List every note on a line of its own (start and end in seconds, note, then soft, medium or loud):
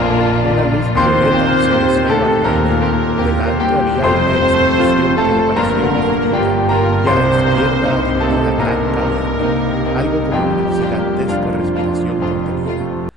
0.00 0.92 A#1 medium
0.00 0.97 A#1 medium
0.00 0.12 F2 medium
0.00 0.96 A#2 medium
0.00 0.21 A#3 medium
0.00 0.36 A#3 medium
0.00 0.95 A#3 medium
0.00 0.97 D4 medium
0.00 0.94 F4 medium
0.00 0.19 A#4 medium
0.00 0.21 A#4 medium
0.00 0.18 A#5 medium
0.20 0.60 F4 medium
0.46 0.86 D5 medium
0.70 0.96 F4 medium
0.95 2.40 D#2 medium
0.95 1.63 D#2 medium
0.95 1.05 A#3 medium
0.95 1.05 C4 medium
0.95 2.05 C4 medium
0.95 1.05 G4 medium
0.95 2.04 C5 medium
0.95 1.94 C5 medium
0.95 2.05 C6 medium
1.22 1.62 A#2 medium
1.32 1.43 A#3 medium
1.32 1.43 C4 medium
1.32 1.40 G4 medium
1.47 1.86 A#3 medium
1.71 2.37 D#2 medium
1.71 1.80 A#3 medium
1.71 1.80 C4 medium
1.71 2.11 G4 medium
1.71 1.80 G4 medium
1.96 2.35 C5 soft
2.07 2.45 A3 medium
2.07 2.16 A#3 medium
2.07 2.16 C4 medium
2.07 2.15 G4 medium
2.07 2.45 A4 medium
2.07 2.44 A4 medium
2.07 2.43 A5 medium
2.21 2.59 G4 medium
2.43 3.99 D#2 medium
2.43 3.10 D#2 medium
2.43 3.59 A#3 medium
2.43 2.54 A#3 medium
2.43 2.54 C4 medium
2.43 2.52 G4 medium
2.43 3.60 A#4 medium
2.43 3.57 A#4 medium
2.43 3.56 A#5 medium
2.69 3.08 A#2 medium
2.81 2.89 A#3 medium
2.81 2.89 C4 medium
2.81 2.89 G4 soft
2.93 3.35 A#3 soft
3.18 3.93 D#2 medium
3.18 3.26 A#3 soft
3.18 3.26 C4 medium
3.18 3.61 G4 medium
3.18 3.27 G4 soft
3.47 3.92 C5 medium
3.59 4.02 G3 medium
3.59 3.67 A#3 soft
3.59 3.67 C4 medium
3.59 3.68 G4 soft
3.59 4.02 G4 medium
3.59 3.75 G4 medium
3.59 4.00 G5 medium
3.76 4.03 G4 soft
4.01 4.70 F1 medium
4.01 5.53 F2 medium
4.01 4.70 F2 medium
4.01 4.12 A3 medium
4.01 5.15 C4 medium
4.01 4.11 C4 medium
4.01 4.12 F4 medium
4.01 5.16 C5 medium
4.01 5.03 C5 medium
4.01 5.14 C6 medium
4.30 4.69 C3 soft
4.41 4.49 A3 soft
4.41 4.49 C4 medium
4.41 4.49 F4 medium
4.54 4.94 A3 medium
4.78 5.47 F1 medium
4.78 5.47 F2 medium
4.78 4.87 A3 medium
4.78 4.87 C4 soft
4.78 4.86 F4 medium
4.78 5.20 F4 medium
5.04 5.46 C5 soft
5.17 5.25 A3 soft
5.17 5.57 A3 medium
5.17 5.25 C4 soft
5.17 5.25 F4 soft
5.17 5.55 A4 medium
5.17 5.54 A4 medium
5.17 5.54 A5 medium
5.30 5.56 F4 soft
5.56 6.24 G1 medium
5.56 7.04 G2 medium
5.56 6.25 G2 medium
5.56 5.65 A#3 medium
5.56 6.34 A#3 medium
5.56 5.65 D4 medium
5.56 5.65 F4 medium
5.56 6.33 A#4 medium
5.56 6.30 A#4 medium
5.56 6.29 A#5 medium
5.82 6.23 D3 soft
5.95 6.03 A#3 soft
5.95 6.03 D4 soft
5.95 6.03 F4 soft
6.09 6.49 A#3 soft
6.32 6.99 G1 medium
6.32 6.99 G2 medium
6.32 6.71 G3 medium
6.32 6.41 A#3 soft
6.32 6.41 D4 soft
6.32 6.73 F4 medium
6.32 6.42 F4 soft
6.32 6.70 G4 medium
6.32 6.56 G4 soft
6.32 6.68 G5 medium
6.58 6.98 G4 soft
6.69 6.78 A#3 medium
6.69 7.07 A#3 medium
6.69 6.78 D4 medium
6.69 6.79 F4 soft
6.69 7.05 A#4 medium
6.69 7.07 A#4 medium
6.69 7.04 A#5 medium
6.81 7.07 F4 soft
7.06 8.55 C2 medium
7.06 7.74 C2 medium
7.06 7.74 C3 medium
7.06 7.15 A#3 medium
7.06 7.15 C4 medium
7.06 8.21 C4 medium
7.06 7.16 D#4 medium
7.06 8.20 C5 medium
7.06 8.17 C5 medium
7.06 8.17 C6 medium
7.32 7.73 G2 soft
7.45 7.53 A#3 soft
7.45 7.53 C4 soft
7.45 7.54 D#4 soft
7.56 7.97 A#3 soft
7.83 8.51 C2 medium
7.83 8.51 C3 medium
7.83 7.92 A#3 soft
7.83 7.92 C4 medium
7.83 8.24 D#4 soft
7.83 7.93 D#4 soft
8.09 8.50 G4 soft
8.21 8.60 A3 medium
8.21 8.29 A#3 soft
8.21 8.30 C4 soft
8.21 8.29 D#4 soft
8.21 8.60 A4 medium
8.21 8.58 A4 medium
8.21 8.57 A5 medium
8.33 8.75 D#4 soft
8.58 10.28 C2 soft
8.58 9.32 C2 medium
8.58 9.32 C3 medium
8.58 10.16 A#3 medium
8.58 8.69 A#3 soft
8.58 8.69 C4 soft
8.58 8.68 D#4 soft
8.58 10.33 A#4 medium
8.58 10.30 A#4 soft
8.58 10.29 A#5 medium
8.83 9.29 G2 soft
9.00 9.09 A#3 soft
9.00 9.09 C4 soft
9.00 9.08 D#4 soft
9.11 9.58 A#3 soft
9.40 10.22 C2 medium
9.40 10.22 C3 medium
9.40 9.51 A#3 soft
9.40 9.50 C4 soft
9.40 9.88 D#4 soft
9.40 9.50 D#4 soft
9.69 10.19 G4 soft
9.85 9.93 A#3 soft
9.85 9.93 C4 soft
9.85 9.93 D#4 soft
9.99 10.32 D#4 soft
10.31 11.18 F1 medium
10.31 12.17 F2 medium
10.31 11.18 F2 soft
10.31 11.28 G3 medium
10.31 10.39 A#3 soft
10.31 10.40 D4 soft
10.31 10.39 F4 soft
10.31 11.30 G4 medium
10.31 11.26 G4 medium
10.31 11.26 G5 medium
10.66 11.17 F3 soft
10.80 10.88 A#3 soft
10.80 10.89 D4 soft
10.80 10.90 F4 soft
10.98 11.49 A#3 soft
11.28 12.11 F1 medium
11.28 12.11 F2 soft
11.28 13.09 F3 soft
11.28 11.36 A#3 soft
11.28 11.36 D4 soft
11.28 11.80 D4 soft
11.28 11.36 F4 soft
11.28 13.09 F4 soft
11.28 11.59 F4 soft
11.28 13.09 F5 soft
11.61 12.10 F4 soft
11.75 11.83 A#3 soft
11.75 11.83 D4 soft
11.75 11.84 F4 soft
11.91 12.22 D4 soft
12.20 13.01 F1 soft
12.20 13.09 F2 soft
12.20 13.01 F2 soft
12.20 12.28 A3 soft
12.20 12.28 C4 soft
12.20 12.30 F4 soft
12.51 13.00 C3 soft
12.65 12.73 A3 soft
12.65 12.73 C4 soft
12.65 12.76 F4 soft
12.81 13.09 A3 soft